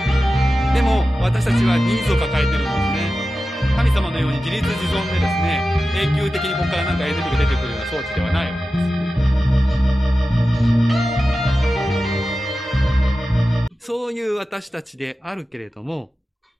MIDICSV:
0, 0, Header, 1, 4, 480
1, 0, Start_track
1, 0, Key_signature, -3, "minor"
1, 0, Tempo, 569260
1, 46, Time_signature, 4, 2, 24, 8
1, 11532, End_track
2, 0, Start_track
2, 0, Title_t, "Overdriven electric guitar"
2, 0, Program_c, 0, 29
2, 74, Note_on_c, 0, 70, 102
2, 178, Note_off_c, 0, 70, 0
2, 189, Note_on_c, 0, 67, 94
2, 294, Note_off_c, 0, 67, 0
2, 306, Note_on_c, 0, 60, 100
2, 763, Note_off_c, 0, 60, 0
2, 1274, Note_on_c, 0, 72, 107
2, 1763, Note_off_c, 0, 72, 0
2, 1763, Note_on_c, 0, 70, 107
2, 1961, Note_off_c, 0, 70, 0
2, 1999, Note_on_c, 0, 70, 97
2, 2218, Note_off_c, 0, 70, 0
2, 2235, Note_on_c, 0, 67, 85
2, 2456, Note_off_c, 0, 67, 0
2, 2482, Note_on_c, 0, 72, 102
2, 3399, Note_off_c, 0, 72, 0
2, 3917, Note_on_c, 0, 72, 109
2, 4138, Note_off_c, 0, 72, 0
2, 4161, Note_on_c, 0, 72, 94
2, 4380, Note_off_c, 0, 72, 0
2, 4402, Note_on_c, 0, 67, 106
2, 4853, Note_off_c, 0, 67, 0
2, 4880, Note_on_c, 0, 68, 108
2, 5099, Note_off_c, 0, 68, 0
2, 5352, Note_on_c, 0, 77, 108
2, 5576, Note_off_c, 0, 77, 0
2, 5593, Note_on_c, 0, 75, 95
2, 5712, Note_off_c, 0, 75, 0
2, 5712, Note_on_c, 0, 77, 76
2, 5819, Note_off_c, 0, 77, 0
2, 5836, Note_on_c, 0, 72, 96
2, 5942, Note_off_c, 0, 72, 0
2, 5962, Note_on_c, 0, 70, 91
2, 6064, Note_off_c, 0, 70, 0
2, 6074, Note_on_c, 0, 67, 83
2, 6196, Note_off_c, 0, 67, 0
2, 6196, Note_on_c, 0, 70, 89
2, 6313, Note_off_c, 0, 70, 0
2, 6313, Note_on_c, 0, 72, 104
2, 7234, Note_off_c, 0, 72, 0
2, 9196, Note_on_c, 0, 77, 109
2, 9417, Note_off_c, 0, 77, 0
2, 9443, Note_on_c, 0, 75, 85
2, 9545, Note_off_c, 0, 75, 0
2, 9565, Note_on_c, 0, 77, 87
2, 9664, Note_off_c, 0, 77, 0
2, 9677, Note_on_c, 0, 72, 109
2, 9801, Note_off_c, 0, 72, 0
2, 9801, Note_on_c, 0, 70, 92
2, 9915, Note_off_c, 0, 70, 0
2, 9915, Note_on_c, 0, 67, 92
2, 10021, Note_off_c, 0, 67, 0
2, 10040, Note_on_c, 0, 70, 92
2, 10142, Note_off_c, 0, 70, 0
2, 10162, Note_on_c, 0, 72, 119
2, 11077, Note_off_c, 0, 72, 0
2, 11532, End_track
3, 0, Start_track
3, 0, Title_t, "Tonewheel organ"
3, 0, Program_c, 1, 16
3, 34, Note_on_c, 1, 58, 64
3, 46, Note_on_c, 1, 62, 61
3, 63, Note_on_c, 1, 63, 68
3, 3404, Note_on_c, 1, 75, 65
3, 3631, Note_off_c, 1, 75, 0
3, 3648, Note_on_c, 1, 82, 70
3, 3852, Note_off_c, 1, 58, 0
3, 3859, Note_off_c, 1, 62, 0
3, 3867, Note_off_c, 1, 63, 0
3, 3872, Note_on_c, 1, 56, 58
3, 3873, Note_off_c, 1, 82, 0
3, 3885, Note_on_c, 1, 75, 54
3, 3901, Note_on_c, 1, 67, 71
3, 7688, Note_off_c, 1, 56, 0
3, 7695, Note_off_c, 1, 75, 0
3, 7703, Note_off_c, 1, 67, 0
3, 7712, Note_on_c, 1, 62, 77
3, 7724, Note_on_c, 1, 63, 62
3, 7740, Note_on_c, 1, 70, 78
3, 11525, Note_off_c, 1, 62, 0
3, 11531, Note_off_c, 1, 63, 0
3, 11532, Note_off_c, 1, 70, 0
3, 11532, End_track
4, 0, Start_track
4, 0, Title_t, "Fingered electric bass"
4, 0, Program_c, 2, 33
4, 47, Note_on_c, 2, 36, 101
4, 241, Note_off_c, 2, 36, 0
4, 287, Note_on_c, 2, 36, 101
4, 482, Note_off_c, 2, 36, 0
4, 530, Note_on_c, 2, 36, 91
4, 918, Note_off_c, 2, 36, 0
4, 1010, Note_on_c, 2, 34, 109
4, 1204, Note_off_c, 2, 34, 0
4, 1249, Note_on_c, 2, 46, 103
4, 1638, Note_off_c, 2, 46, 0
4, 1733, Note_on_c, 2, 36, 72
4, 1829, Note_off_c, 2, 36, 0
4, 1970, Note_on_c, 2, 36, 87
4, 2164, Note_off_c, 2, 36, 0
4, 2335, Note_on_c, 2, 43, 84
4, 2528, Note_off_c, 2, 43, 0
4, 3053, Note_on_c, 2, 36, 86
4, 3149, Note_off_c, 2, 36, 0
4, 3172, Note_on_c, 2, 36, 84
4, 3366, Note_off_c, 2, 36, 0
4, 3532, Note_on_c, 2, 48, 77
4, 3823, Note_off_c, 2, 48, 0
4, 3892, Note_on_c, 2, 41, 102
4, 4086, Note_off_c, 2, 41, 0
4, 4132, Note_on_c, 2, 41, 89
4, 4327, Note_off_c, 2, 41, 0
4, 4372, Note_on_c, 2, 41, 102
4, 4761, Note_off_c, 2, 41, 0
4, 4850, Note_on_c, 2, 39, 102
4, 5045, Note_off_c, 2, 39, 0
4, 5092, Note_on_c, 2, 50, 90
4, 5481, Note_off_c, 2, 50, 0
4, 5572, Note_on_c, 2, 41, 73
4, 5670, Note_off_c, 2, 41, 0
4, 5810, Note_on_c, 2, 41, 93
4, 6005, Note_off_c, 2, 41, 0
4, 6168, Note_on_c, 2, 36, 76
4, 6365, Note_off_c, 2, 36, 0
4, 6890, Note_on_c, 2, 41, 89
4, 6987, Note_off_c, 2, 41, 0
4, 7009, Note_on_c, 2, 41, 93
4, 7204, Note_off_c, 2, 41, 0
4, 7366, Note_on_c, 2, 53, 86
4, 7659, Note_off_c, 2, 53, 0
4, 7728, Note_on_c, 2, 36, 102
4, 7924, Note_off_c, 2, 36, 0
4, 7970, Note_on_c, 2, 36, 94
4, 8165, Note_off_c, 2, 36, 0
4, 8207, Note_on_c, 2, 36, 102
4, 8597, Note_off_c, 2, 36, 0
4, 8688, Note_on_c, 2, 34, 108
4, 8884, Note_off_c, 2, 34, 0
4, 8934, Note_on_c, 2, 46, 95
4, 9321, Note_off_c, 2, 46, 0
4, 9415, Note_on_c, 2, 36, 79
4, 9512, Note_off_c, 2, 36, 0
4, 9656, Note_on_c, 2, 36, 90
4, 9848, Note_off_c, 2, 36, 0
4, 10014, Note_on_c, 2, 43, 83
4, 10207, Note_off_c, 2, 43, 0
4, 10736, Note_on_c, 2, 36, 94
4, 10830, Note_off_c, 2, 36, 0
4, 10857, Note_on_c, 2, 36, 86
4, 11048, Note_off_c, 2, 36, 0
4, 11214, Note_on_c, 2, 34, 81
4, 11503, Note_off_c, 2, 34, 0
4, 11532, End_track
0, 0, End_of_file